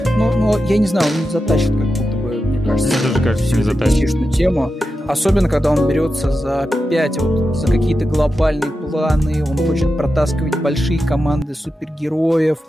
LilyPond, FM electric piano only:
\new Staff \with { instrumentName = "FM electric piano" } { \time 4/4 \key bes \major \tempo 4 = 63 << { <aes des' ees' f' c''>4 r8 <aes des' ees' f' c''>8. r8 <aes des' ees' f' c''>8. r8 | <bes bes'>2 <des' des''>4 <ces' ces''>8 <a a'>8~ | <a a'>8 r2. r8 | } \\ { r1 | <bes d' ees'>4. r8 <ces' ges' bes'>4. r8 | <a bes f'>4. r8 <f c' e'>4. r8 | } >> }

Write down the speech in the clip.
Но, но я не знаю, он не затащит, как будто бы, мне кажется. Мне тоже кажется, не затащит. тему. Особенно, когда он берется за опять вот за какие-то глобальные планы, он хочет протаскивать большие команды супергероев.